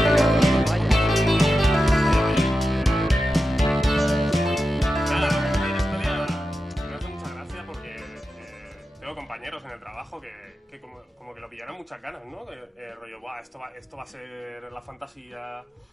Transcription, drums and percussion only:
0.18 closed hi-hat
0.42 snare, closed hi-hat
0.67 closed hi-hat
0.91 kick, closed hi-hat
1.16 closed hi-hat
1.40 snare, closed hi-hat
1.64 kick, closed hi-hat
1.88 kick, closed hi-hat
2.13 kick, closed hi-hat
2.37 snare, closed hi-hat
2.61 closed hi-hat
2.86 kick, closed hi-hat
3.10 kick, closed hi-hat
3.35 snare, closed hi-hat
3.58 kick, closed hi-hat
3.83 kick, closed hi-hat
3.96 high conga
4.08 closed hi-hat, high conga
4.33 snare, closed hi-hat
4.57 closed hi-hat
4.81 kick, closed hi-hat, high conga, low conga
5.06 closed hi-hat
5.18 high conga
5.30 snare, closed hi-hat
5.54 kick, closed hi-hat, low conga
5.79 kick, closed hi-hat
5.92 high conga
6.04 kick, closed hi-hat, high conga
6.28 snare, closed hi-hat
6.53 closed hi-hat, low conga
6.76 kick, closed hi-hat, high conga, low conga
7.01 kick, closed hi-hat
7.14 high conga
7.24 snare, closed hi-hat
7.49 kick, closed hi-hat, low conga
7.74 kick, closed hi-hat
7.86 high conga
7.98 closed hi-hat, high conga
8.23 kick, closed hi-hat
8.47 closed hi-hat, low conga
8.71 kick, closed hi-hat, high conga, low conga
8.95 closed hi-hat
9.09 high conga
9.20 kick, closed hi-hat
9.45 kick, closed hi-hat, low conga
9.69 kick, closed hi-hat
9.82 high conga
9.94 kick, closed hi-hat, high conga, low conga
10.19 kick, closed hi-hat
10.44 closed hi-hat, low conga
10.68 snare, low conga
10.93 snare
11.05 snare, high conga
11.17 snare, high conga
11.28 high conga
11.42 snare, low conga
11.54 snare, low conga

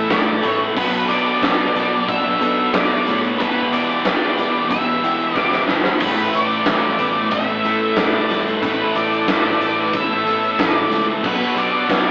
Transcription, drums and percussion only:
0.10 kick, snare, closed hi-hat
0.43 closed hi-hat
0.76 kick, crash
0.94 closed hi-hat
1.09 closed hi-hat
1.43 kick, snare, closed hi-hat
1.76 closed hi-hat
2.09 kick, closed hi-hat
2.41 closed hi-hat
2.73 kick, snare, closed hi-hat
3.07 snare, closed hi-hat
3.24 closed hi-hat
3.40 kick, closed hi-hat
3.73 closed hi-hat
3.89 closed hi-hat
4.05 kick, snare, closed hi-hat
4.38 closed hi-hat
4.71 kick, closed hi-hat
5.04 closed hi-hat
5.20 closed hi-hat
5.35 kick, snare
5.52 snare
5.68 snare
5.84 snare
6.00 kick, crash
6.17 closed hi-hat
6.33 closed hi-hat
6.66 kick, snare, closed hi-hat
6.99 closed hi-hat
7.31 kick, closed hi-hat
7.65 closed hi-hat
7.96 kick, snare, closed hi-hat
8.30 snare, closed hi-hat
8.47 closed hi-hat
8.63 kick, closed hi-hat
8.95 closed hi-hat
9.12 closed hi-hat
9.28 kick, snare, closed hi-hat
9.61 closed hi-hat
9.93 kick, closed hi-hat
10.27 closed hi-hat
10.43 closed hi-hat
10.59 kick, snare, closed hi-hat
10.92 closed hi-hat
11.24 kick, crash
11.41 closed hi-hat
11.57 closed hi-hat
11.90 kick, snare, closed hi-hat

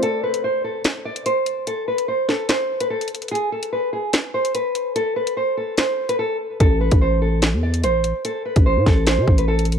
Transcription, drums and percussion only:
0.03 closed hi-hat
0.34 closed hi-hat
0.84 finger snap, snare, closed hi-hat
1.16 closed hi-hat
1.26 closed hi-hat
1.46 closed hi-hat
1.67 closed hi-hat
1.98 closed hi-hat
2.29 snare
2.49 finger snap, snare, closed hi-hat
2.80 closed hi-hat
3.01 closed hi-hat
3.08 closed hi-hat
3.15 closed hi-hat
3.22 closed hi-hat
3.28 closed hi-hat
3.35 closed hi-hat
3.63 closed hi-hat
4.13 finger snap, snare, closed hi-hat
4.45 closed hi-hat
4.55 closed hi-hat
4.75 closed hi-hat
4.96 closed hi-hat
5.27 closed hi-hat
5.78 finger snap, snare, closed hi-hat
6.09 closed hi-hat
6.60 kick, closed hi-hat
6.92 kick, closed hi-hat
7.42 finger snap, snare, closed hi-hat
7.74 closed hi-hat
7.83 closed hi-hat
8.04 closed hi-hat
8.25 closed hi-hat
8.56 kick, closed hi-hat
8.86 kick, snare
9.06 finger snap, snare, closed hi-hat
9.27 kick
9.38 closed hi-hat
9.59 closed hi-hat
9.65 closed hi-hat
9.72 closed hi-hat

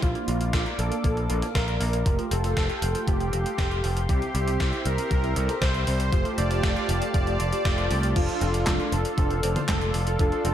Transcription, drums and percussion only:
0.02 kick, closed hi-hat
0.15 closed hi-hat
0.28 closed hi-hat
0.41 closed hi-hat
0.53 kick, snare, closed hi-hat
0.66 closed hi-hat
0.79 closed hi-hat
0.92 closed hi-hat
1.04 kick, closed hi-hat
1.17 closed hi-hat
1.30 closed hi-hat
1.42 closed hi-hat, mid tom
1.55 kick, snare, closed hi-hat
1.68 closed hi-hat
1.81 open hi-hat
1.93 closed hi-hat
2.06 kick, closed hi-hat
2.19 closed hi-hat
2.31 closed hi-hat
2.44 closed hi-hat, mid tom
2.57 kick, snare, closed hi-hat
2.70 closed hi-hat
2.82 closed hi-hat
2.95 closed hi-hat
3.08 kick, closed hi-hat
3.20 closed hi-hat
3.33 closed hi-hat
3.46 closed hi-hat
3.58 kick, snare, closed hi-hat
3.71 closed hi-hat
3.84 open hi-hat
3.97 closed hi-hat
4.09 kick, closed hi-hat
4.22 closed hi-hat
4.35 closed hi-hat
4.48 closed hi-hat
4.60 kick, snare, closed hi-hat
4.73 closed hi-hat
4.86 closed hi-hat
4.98 closed hi-hat
5.11 kick, closed hi-hat
5.24 closed hi-hat
5.36 closed hi-hat
5.49 closed hi-hat, mid tom
5.62 kick, snare, closed hi-hat
5.74 closed hi-hat
5.87 open hi-hat
6.00 closed hi-hat
6.13 kick, closed hi-hat
6.25 closed hi-hat
6.38 closed hi-hat
6.51 closed hi-hat, mid tom
6.63 kick, snare, closed hi-hat
6.76 closed hi-hat
6.89 closed hi-hat
7.02 closed hi-hat
7.14 kick, closed hi-hat
7.27 closed hi-hat
7.40 closed hi-hat
7.53 closed hi-hat
7.65 kick, snare, closed hi-hat
7.78 closed hi-hat
7.91 open hi-hat
8.03 closed hi-hat
8.16 kick, closed hi-hat, crash
8.29 closed hi-hat
8.41 closed hi-hat
8.54 closed hi-hat
8.67 kick, snare, clap, closed hi-hat
8.80 closed hi-hat
8.92 closed hi-hat
9.05 closed hi-hat
9.18 kick, closed hi-hat
9.30 closed hi-hat
9.43 closed hi-hat
9.56 closed hi-hat, mid tom
9.69 kick, snare, clap, closed hi-hat
9.81 closed hi-hat
9.94 open hi-hat
10.07 closed hi-hat
10.19 kick, closed hi-hat
10.32 closed hi-hat
10.45 closed hi-hat

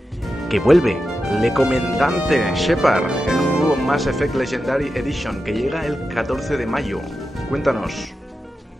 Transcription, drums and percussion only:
0.22 concert bass drum, snare, crash
0.39 snare
0.56 snare
0.73 concert bass drum, snare
1.07 snare
1.24 concert bass drum, snare
1.75 concert bass drum, snare
2.25 concert bass drum, snare, crash
2.42 snare
2.59 snare
2.77 concert bass drum, snare
3.11 snare
3.27 concert bass drum, snare
3.78 concert bass drum, snare
4.28 concert bass drum, snare, crash
4.63 snare
4.80 concert bass drum, snare
5.31 concert bass drum, snare
5.82 concert bass drum, snare
6.33 concert bass drum, snare
6.67 snare
6.84 concert bass drum, snare
7.35 concert bass drum, snare
7.86 concert bass drum, snare

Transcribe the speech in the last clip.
que vuelve Le Comandante Shepard en un nuevo Mass Effect Legendary Edition que llega el 14 de mayo. Cuéntanos.